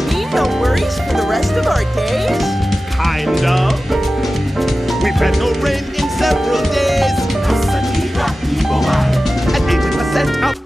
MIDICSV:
0, 0, Header, 1, 6, 480
1, 0, Start_track
1, 0, Tempo, 326975
1, 640, Time_signature, 4, 2, 24, 8
1, 15468, End_track
2, 0, Start_track
2, 0, Title_t, "Grand piano"
2, 0, Program_c, 0, 0
2, 211, Note_on_c, 0, 81, 74
2, 462, Note_on_c, 0, 55, 73
2, 471, Note_on_c, 0, 60, 70
2, 472, Note_off_c, 0, 81, 0
2, 479, Note_on_c, 0, 65, 66
2, 489, Note_on_c, 0, 69, 76
2, 497, Note_on_c, 0, 78, 88
2, 656, Note_off_c, 0, 78, 0
2, 714, Note_on_c, 0, 79, 79
2, 964, Note_off_c, 0, 79, 0
2, 1000, Note_on_c, 0, 70, 67
2, 1087, Note_off_c, 0, 55, 0
2, 1091, Note_off_c, 0, 60, 0
2, 1095, Note_off_c, 0, 65, 0
2, 1100, Note_off_c, 0, 69, 0
2, 1148, Note_off_c, 0, 70, 0
2, 1202, Note_on_c, 0, 74, 78
2, 1448, Note_off_c, 0, 74, 0
2, 1457, Note_on_c, 0, 77, 84
2, 1607, Note_on_c, 0, 53, 68
2, 1612, Note_on_c, 0, 58, 68
2, 1617, Note_off_c, 0, 77, 0
2, 1623, Note_on_c, 0, 63, 67
2, 1629, Note_on_c, 0, 67, 77
2, 1686, Note_on_c, 0, 79, 101
2, 1930, Note_off_c, 0, 79, 0
2, 1954, Note_on_c, 0, 77, 88
2, 2105, Note_off_c, 0, 77, 0
2, 2179, Note_on_c, 0, 75, 78
2, 2319, Note_off_c, 0, 53, 0
2, 2322, Note_off_c, 0, 58, 0
2, 2327, Note_off_c, 0, 63, 0
2, 2330, Note_off_c, 0, 67, 0
2, 2417, Note_off_c, 0, 75, 0
2, 2428, Note_on_c, 0, 74, 85
2, 2582, Note_off_c, 0, 74, 0
2, 2626, Note_on_c, 0, 72, 69
2, 2880, Note_off_c, 0, 72, 0
2, 2890, Note_on_c, 0, 74, 80
2, 3053, Note_off_c, 0, 74, 0
2, 3100, Note_on_c, 0, 75, 84
2, 3342, Note_on_c, 0, 77, 97
2, 3356, Note_off_c, 0, 75, 0
2, 3358, Note_on_c, 0, 53, 63
2, 3371, Note_on_c, 0, 58, 60
2, 3371, Note_on_c, 0, 63, 55
2, 3381, Note_on_c, 0, 67, 70
2, 3513, Note_off_c, 0, 53, 0
2, 3519, Note_off_c, 0, 77, 0
2, 3520, Note_off_c, 0, 58, 0
2, 3520, Note_off_c, 0, 63, 0
2, 3525, Note_off_c, 0, 67, 0
2, 3563, Note_on_c, 0, 79, 87
2, 4780, Note_on_c, 0, 55, 72
2, 4789, Note_on_c, 0, 60, 65
2, 4795, Note_on_c, 0, 65, 66
2, 4807, Note_on_c, 0, 69, 77
2, 4923, Note_off_c, 0, 79, 0
2, 5405, Note_off_c, 0, 55, 0
2, 5410, Note_off_c, 0, 60, 0
2, 5413, Note_off_c, 0, 65, 0
2, 5419, Note_off_c, 0, 69, 0
2, 5727, Note_on_c, 0, 69, 84
2, 5744, Note_on_c, 0, 62, 70
2, 5753, Note_on_c, 0, 70, 95
2, 5758, Note_on_c, 0, 67, 74
2, 5768, Note_on_c, 0, 82, 84
2, 5931, Note_off_c, 0, 82, 0
2, 5983, Note_on_c, 0, 79, 66
2, 6359, Note_off_c, 0, 69, 0
2, 6367, Note_off_c, 0, 62, 0
2, 6372, Note_off_c, 0, 70, 0
2, 6374, Note_off_c, 0, 67, 0
2, 6400, Note_off_c, 0, 79, 0
2, 6679, Note_on_c, 0, 55, 67
2, 6693, Note_on_c, 0, 60, 68
2, 6693, Note_on_c, 0, 65, 62
2, 6704, Note_on_c, 0, 69, 72
2, 7193, Note_on_c, 0, 82, 96
2, 7315, Note_off_c, 0, 55, 0
2, 7321, Note_off_c, 0, 60, 0
2, 7322, Note_off_c, 0, 65, 0
2, 7327, Note_off_c, 0, 69, 0
2, 7363, Note_off_c, 0, 82, 0
2, 7398, Note_on_c, 0, 79, 77
2, 7636, Note_on_c, 0, 69, 81
2, 7643, Note_on_c, 0, 62, 69
2, 7652, Note_on_c, 0, 67, 73
2, 7656, Note_on_c, 0, 70, 82
2, 7826, Note_off_c, 0, 79, 0
2, 8273, Note_off_c, 0, 69, 0
2, 8276, Note_off_c, 0, 62, 0
2, 8281, Note_off_c, 0, 67, 0
2, 8283, Note_off_c, 0, 70, 0
2, 8838, Note_on_c, 0, 81, 90
2, 9104, Note_off_c, 0, 81, 0
2, 9119, Note_on_c, 0, 78, 91
2, 9256, Note_on_c, 0, 69, 80
2, 9266, Note_on_c, 0, 62, 73
2, 9273, Note_on_c, 0, 67, 75
2, 9280, Note_on_c, 0, 70, 82
2, 9286, Note_off_c, 0, 78, 0
2, 9332, Note_on_c, 0, 79, 92
2, 9591, Note_off_c, 0, 79, 0
2, 9595, Note_on_c, 0, 75, 90
2, 9764, Note_off_c, 0, 75, 0
2, 9824, Note_on_c, 0, 74, 81
2, 9982, Note_off_c, 0, 69, 0
2, 9987, Note_off_c, 0, 62, 0
2, 9991, Note_off_c, 0, 67, 0
2, 9994, Note_off_c, 0, 70, 0
2, 10077, Note_off_c, 0, 74, 0
2, 10108, Note_on_c, 0, 77, 94
2, 10261, Note_off_c, 0, 77, 0
2, 10300, Note_on_c, 0, 79, 102
2, 10555, Note_off_c, 0, 79, 0
2, 10582, Note_on_c, 0, 70, 64
2, 10738, Note_off_c, 0, 70, 0
2, 10786, Note_on_c, 0, 74, 86
2, 10984, Note_on_c, 0, 57, 74
2, 10996, Note_on_c, 0, 62, 76
2, 11006, Note_on_c, 0, 67, 73
2, 11015, Note_on_c, 0, 70, 78
2, 11038, Note_off_c, 0, 74, 0
2, 11047, Note_on_c, 0, 77, 92
2, 11165, Note_off_c, 0, 57, 0
2, 11171, Note_off_c, 0, 62, 0
2, 11176, Note_off_c, 0, 67, 0
2, 11180, Note_off_c, 0, 70, 0
2, 11210, Note_off_c, 0, 77, 0
2, 11276, Note_on_c, 0, 79, 92
2, 11686, Note_off_c, 0, 79, 0
2, 12692, Note_on_c, 0, 79, 86
2, 12951, Note_off_c, 0, 79, 0
2, 12976, Note_on_c, 0, 75, 88
2, 13402, Note_off_c, 0, 75, 0
2, 13447, Note_on_c, 0, 74, 80
2, 13610, Note_off_c, 0, 74, 0
2, 13643, Note_on_c, 0, 77, 94
2, 13806, Note_off_c, 0, 77, 0
2, 13884, Note_on_c, 0, 55, 68
2, 13887, Note_on_c, 0, 39, 79
2, 13889, Note_on_c, 0, 60, 69
2, 13898, Note_on_c, 0, 65, 72
2, 13912, Note_on_c, 0, 69, 78
2, 14517, Note_off_c, 0, 55, 0
2, 14519, Note_off_c, 0, 39, 0
2, 14520, Note_off_c, 0, 60, 0
2, 14524, Note_off_c, 0, 65, 0
2, 14531, Note_off_c, 0, 69, 0
2, 14558, Note_on_c, 0, 51, 58
2, 14569, Note_on_c, 0, 56, 53
2, 14578, Note_on_c, 0, 61, 58
2, 14588, Note_on_c, 0, 66, 56
2, 14594, Note_on_c, 0, 70, 67
2, 14824, Note_off_c, 0, 51, 0
2, 14829, Note_off_c, 0, 56, 0
2, 14833, Note_off_c, 0, 61, 0
2, 14839, Note_off_c, 0, 66, 0
2, 14842, Note_off_c, 0, 70, 0
2, 14861, Note_on_c, 0, 50, 52
2, 14865, Note_on_c, 0, 55, 46
2, 14876, Note_on_c, 0, 60, 52
2, 14885, Note_on_c, 0, 65, 50
2, 14890, Note_on_c, 0, 69, 58
2, 15279, Note_off_c, 0, 50, 0
2, 15281, Note_off_c, 0, 55, 0
2, 15286, Note_off_c, 0, 60, 0
2, 15291, Note_off_c, 0, 65, 0
2, 15294, Note_off_c, 0, 69, 0
2, 15468, End_track
3, 0, Start_track
3, 0, Title_t, "Muted trumpet"
3, 0, Program_c, 1, 59
3, 14154, Note_on_c, 1, 67, 73
3, 15019, Note_off_c, 1, 67, 0
3, 15071, Note_on_c, 1, 70, 88
3, 15468, Note_off_c, 1, 70, 0
3, 15468, End_track
4, 0, Start_track
4, 0, Title_t, "Upright bass"
4, 0, Program_c, 2, 32
4, 145, Note_on_c, 2, 39, 95
4, 618, Note_off_c, 2, 39, 0
4, 626, Note_on_c, 2, 43, 83
4, 1096, Note_off_c, 2, 43, 0
4, 1104, Note_on_c, 2, 41, 87
4, 1578, Note_off_c, 2, 41, 0
4, 1593, Note_on_c, 2, 39, 91
4, 1871, Note_off_c, 2, 39, 0
4, 2085, Note_on_c, 2, 43, 91
4, 2548, Note_off_c, 2, 43, 0
4, 2565, Note_on_c, 2, 46, 87
4, 3028, Note_off_c, 2, 46, 0
4, 3048, Note_on_c, 2, 45, 85
4, 3510, Note_off_c, 2, 45, 0
4, 3520, Note_on_c, 2, 43, 92
4, 3986, Note_off_c, 2, 43, 0
4, 3992, Note_on_c, 2, 41, 87
4, 4458, Note_off_c, 2, 41, 0
4, 4467, Note_on_c, 2, 39, 88
4, 4939, Note_off_c, 2, 39, 0
4, 4953, Note_on_c, 2, 36, 83
4, 5422, Note_off_c, 2, 36, 0
4, 5434, Note_on_c, 2, 34, 82
4, 5596, Note_off_c, 2, 34, 0
4, 5596, Note_on_c, 2, 31, 55
4, 5736, Note_off_c, 2, 31, 0
4, 5745, Note_on_c, 2, 27, 64
4, 5889, Note_off_c, 2, 27, 0
4, 5898, Note_on_c, 2, 33, 86
4, 6368, Note_off_c, 2, 33, 0
4, 6377, Note_on_c, 2, 31, 84
4, 6850, Note_off_c, 2, 31, 0
4, 6859, Note_on_c, 2, 34, 90
4, 7325, Note_off_c, 2, 34, 0
4, 7334, Note_on_c, 2, 38, 83
4, 7804, Note_off_c, 2, 38, 0
4, 7813, Note_on_c, 2, 39, 90
4, 8291, Note_off_c, 2, 39, 0
4, 8298, Note_on_c, 2, 43, 80
4, 8577, Note_off_c, 2, 43, 0
4, 8775, Note_on_c, 2, 41, 92
4, 9060, Note_off_c, 2, 41, 0
4, 9252, Note_on_c, 2, 39, 90
4, 9730, Note_off_c, 2, 39, 0
4, 9742, Note_on_c, 2, 41, 99
4, 10215, Note_off_c, 2, 41, 0
4, 10223, Note_on_c, 2, 43, 85
4, 10688, Note_off_c, 2, 43, 0
4, 10697, Note_on_c, 2, 45, 92
4, 11172, Note_off_c, 2, 45, 0
4, 11192, Note_on_c, 2, 43, 90
4, 11652, Note_off_c, 2, 43, 0
4, 11661, Note_on_c, 2, 41, 100
4, 12134, Note_off_c, 2, 41, 0
4, 12140, Note_on_c, 2, 39, 86
4, 12604, Note_off_c, 2, 39, 0
4, 12612, Note_on_c, 2, 38, 102
4, 13087, Note_off_c, 2, 38, 0
4, 13096, Note_on_c, 2, 36, 95
4, 13572, Note_off_c, 2, 36, 0
4, 13581, Note_on_c, 2, 34, 94
4, 14055, Note_off_c, 2, 34, 0
4, 14072, Note_on_c, 2, 39, 79
4, 14349, Note_off_c, 2, 39, 0
4, 14547, Note_on_c, 2, 38, 76
4, 15019, Note_off_c, 2, 38, 0
4, 15029, Note_on_c, 2, 45, 74
4, 15468, Note_off_c, 2, 45, 0
4, 15468, End_track
5, 0, Start_track
5, 0, Title_t, "Muted upright bass strokes"
5, 1893, Note_on_c, 9, 29, 41
5, 2040, Note_off_c, 9, 29, 0
5, 8586, Note_on_c, 9, 29, 41
5, 8733, Note_off_c, 9, 29, 0
5, 9077, Note_on_c, 9, 29, 40
5, 9224, Note_off_c, 9, 29, 0
5, 14355, Note_on_c, 9, 29, 34
5, 14502, Note_off_c, 9, 29, 0
5, 15468, End_track
6, 0, Start_track
6, 0, Title_t, "Drums"
6, 161, Note_on_c, 9, 44, 57
6, 161, Note_on_c, 9, 51, 73
6, 308, Note_off_c, 9, 44, 0
6, 308, Note_off_c, 9, 51, 0
6, 463, Note_on_c, 9, 51, 49
6, 610, Note_off_c, 9, 51, 0
6, 656, Note_on_c, 9, 51, 67
6, 803, Note_off_c, 9, 51, 0
6, 1134, Note_on_c, 9, 44, 63
6, 1134, Note_on_c, 9, 51, 77
6, 1281, Note_off_c, 9, 44, 0
6, 1281, Note_off_c, 9, 51, 0
6, 1420, Note_on_c, 9, 36, 55
6, 1431, Note_on_c, 9, 51, 51
6, 1567, Note_off_c, 9, 36, 0
6, 1578, Note_off_c, 9, 51, 0
6, 1619, Note_on_c, 9, 51, 65
6, 1766, Note_off_c, 9, 51, 0
6, 2094, Note_on_c, 9, 44, 53
6, 2094, Note_on_c, 9, 51, 73
6, 2241, Note_off_c, 9, 44, 0
6, 2241, Note_off_c, 9, 51, 0
6, 2395, Note_on_c, 9, 51, 50
6, 2542, Note_off_c, 9, 51, 0
6, 2578, Note_on_c, 9, 51, 57
6, 2725, Note_off_c, 9, 51, 0
6, 3052, Note_on_c, 9, 44, 62
6, 3052, Note_on_c, 9, 51, 75
6, 3199, Note_off_c, 9, 44, 0
6, 3199, Note_off_c, 9, 51, 0
6, 3345, Note_on_c, 9, 51, 49
6, 3492, Note_off_c, 9, 51, 0
6, 3519, Note_on_c, 9, 38, 39
6, 3520, Note_on_c, 9, 51, 72
6, 3666, Note_off_c, 9, 38, 0
6, 3667, Note_off_c, 9, 51, 0
6, 3813, Note_on_c, 9, 36, 58
6, 3959, Note_off_c, 9, 36, 0
6, 3994, Note_on_c, 9, 44, 50
6, 3994, Note_on_c, 9, 51, 68
6, 4140, Note_off_c, 9, 44, 0
6, 4140, Note_off_c, 9, 51, 0
6, 4290, Note_on_c, 9, 51, 52
6, 4437, Note_off_c, 9, 51, 0
6, 4468, Note_on_c, 9, 51, 64
6, 4615, Note_off_c, 9, 51, 0
6, 4947, Note_on_c, 9, 44, 61
6, 4947, Note_on_c, 9, 51, 76
6, 5094, Note_off_c, 9, 44, 0
6, 5094, Note_off_c, 9, 51, 0
6, 5242, Note_on_c, 9, 51, 54
6, 5389, Note_off_c, 9, 51, 0
6, 5432, Note_on_c, 9, 51, 77
6, 5578, Note_off_c, 9, 51, 0
6, 5917, Note_on_c, 9, 44, 67
6, 5917, Note_on_c, 9, 51, 61
6, 6064, Note_off_c, 9, 44, 0
6, 6064, Note_off_c, 9, 51, 0
6, 6209, Note_on_c, 9, 38, 62
6, 6211, Note_on_c, 9, 51, 52
6, 6356, Note_off_c, 9, 38, 0
6, 6357, Note_off_c, 9, 51, 0
6, 6399, Note_on_c, 9, 51, 61
6, 6546, Note_off_c, 9, 51, 0
6, 6871, Note_on_c, 9, 44, 66
6, 6871, Note_on_c, 9, 51, 80
6, 7018, Note_off_c, 9, 44, 0
6, 7018, Note_off_c, 9, 51, 0
6, 7165, Note_on_c, 9, 38, 62
6, 7167, Note_on_c, 9, 51, 54
6, 7312, Note_off_c, 9, 38, 0
6, 7314, Note_off_c, 9, 51, 0
6, 7354, Note_on_c, 9, 51, 65
6, 7500, Note_off_c, 9, 51, 0
6, 7835, Note_on_c, 9, 44, 61
6, 7835, Note_on_c, 9, 51, 74
6, 7982, Note_off_c, 9, 44, 0
6, 7982, Note_off_c, 9, 51, 0
6, 8135, Note_on_c, 9, 51, 53
6, 8282, Note_off_c, 9, 51, 0
6, 8311, Note_on_c, 9, 51, 58
6, 8458, Note_off_c, 9, 51, 0
6, 8786, Note_on_c, 9, 44, 65
6, 8786, Note_on_c, 9, 51, 83
6, 8933, Note_off_c, 9, 44, 0
6, 8933, Note_off_c, 9, 51, 0
6, 8953, Note_on_c, 9, 38, 28
6, 9081, Note_on_c, 9, 51, 52
6, 9100, Note_off_c, 9, 38, 0
6, 9102, Note_on_c, 9, 38, 51
6, 9228, Note_off_c, 9, 51, 0
6, 9248, Note_off_c, 9, 38, 0
6, 9262, Note_on_c, 9, 51, 68
6, 9409, Note_off_c, 9, 51, 0
6, 9424, Note_on_c, 9, 38, 28
6, 9571, Note_off_c, 9, 38, 0
6, 9595, Note_on_c, 9, 38, 48
6, 9742, Note_off_c, 9, 38, 0
6, 9756, Note_on_c, 9, 44, 65
6, 9756, Note_on_c, 9, 51, 81
6, 9903, Note_off_c, 9, 44, 0
6, 9903, Note_off_c, 9, 51, 0
6, 10236, Note_on_c, 9, 51, 60
6, 10383, Note_off_c, 9, 51, 0
6, 10533, Note_on_c, 9, 38, 46
6, 10679, Note_off_c, 9, 38, 0
6, 10713, Note_on_c, 9, 44, 61
6, 10713, Note_on_c, 9, 51, 78
6, 10860, Note_off_c, 9, 44, 0
6, 10860, Note_off_c, 9, 51, 0
6, 11007, Note_on_c, 9, 51, 54
6, 11154, Note_off_c, 9, 51, 0
6, 11191, Note_on_c, 9, 51, 76
6, 11337, Note_off_c, 9, 51, 0
6, 11485, Note_on_c, 9, 38, 52
6, 11632, Note_off_c, 9, 38, 0
6, 11662, Note_on_c, 9, 44, 62
6, 11662, Note_on_c, 9, 51, 81
6, 11808, Note_off_c, 9, 44, 0
6, 11808, Note_off_c, 9, 51, 0
6, 11962, Note_on_c, 9, 36, 69
6, 11962, Note_on_c, 9, 51, 49
6, 12109, Note_off_c, 9, 36, 0
6, 12109, Note_off_c, 9, 51, 0
6, 12151, Note_on_c, 9, 51, 66
6, 12297, Note_off_c, 9, 51, 0
6, 12634, Note_on_c, 9, 44, 52
6, 12634, Note_on_c, 9, 51, 76
6, 12781, Note_off_c, 9, 44, 0
6, 12781, Note_off_c, 9, 51, 0
6, 12927, Note_on_c, 9, 38, 56
6, 13074, Note_off_c, 9, 38, 0
6, 13111, Note_on_c, 9, 51, 67
6, 13258, Note_off_c, 9, 51, 0
6, 13403, Note_on_c, 9, 51, 49
6, 13550, Note_off_c, 9, 51, 0
6, 13585, Note_on_c, 9, 38, 53
6, 13586, Note_on_c, 9, 44, 59
6, 13732, Note_off_c, 9, 38, 0
6, 13733, Note_off_c, 9, 44, 0
6, 13742, Note_on_c, 9, 38, 66
6, 13888, Note_off_c, 9, 38, 0
6, 13909, Note_on_c, 9, 38, 94
6, 14056, Note_off_c, 9, 38, 0
6, 14067, Note_on_c, 9, 49, 65
6, 14073, Note_on_c, 9, 36, 57
6, 14214, Note_off_c, 9, 49, 0
6, 14220, Note_off_c, 9, 36, 0
6, 14377, Note_on_c, 9, 38, 34
6, 14524, Note_off_c, 9, 38, 0
6, 14555, Note_on_c, 9, 44, 57
6, 14555, Note_on_c, 9, 51, 60
6, 14702, Note_off_c, 9, 44, 0
6, 14702, Note_off_c, 9, 51, 0
6, 14858, Note_on_c, 9, 51, 44
6, 15005, Note_off_c, 9, 51, 0
6, 15039, Note_on_c, 9, 51, 55
6, 15186, Note_off_c, 9, 51, 0
6, 15468, End_track
0, 0, End_of_file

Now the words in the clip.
mean no worries for the rest of our days? Kind of. We've had no rain in several days. Hasa Diga Eebowai. And 80% of